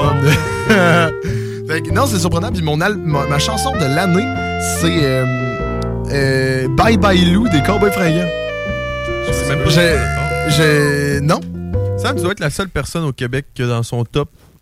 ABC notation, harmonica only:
X:1
M:4/4
L:1/8
Q:"Swing" 1/4=98
K:Gdor
V:1 name="Harmonica"
B4 z4 | z2 c g f2 f e- | e3 z4 z | f2 _e d4 e |
f3 z4 z |]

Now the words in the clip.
album de- Fait que non, c'est surprenant. Puis mon al- ma, ma chanson de l'année, c'est euh, euh, Bye Bye Lou des Cowboys Fringants. Je sais même pas si Non? Sam, tu dois être la seule personne au Québec que dans son top